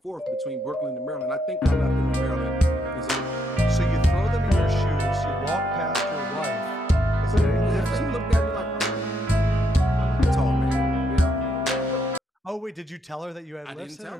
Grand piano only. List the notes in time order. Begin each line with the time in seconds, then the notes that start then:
1.62 C3 C4
1.69 D#4 A#4
4.48 G3 F4
4.55 A4 B4
7.33 G#3 E4
7.40 G#4 C#5
10.19 C3 C4
10.26 A#4 G5